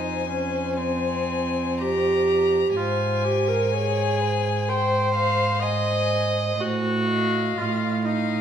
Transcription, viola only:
Already playing: D#4
0.30 C#4
0.77 C4
1.80 G4
2.77 F4
3.24 G4
3.48 A#4
3.73 G#4
4.68 C5
5.63 D#5
6.60 F#4
7.58 F4
8.05 D#4

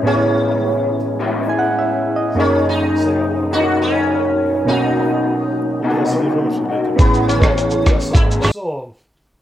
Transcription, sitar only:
0.07 C#4
2.40 C#4
2.69 D#4
3.53 F#4
3.82 C#4
4.68 D#4
6.99 B3
7.28 C#4
8.13 E4
8.42 D#4

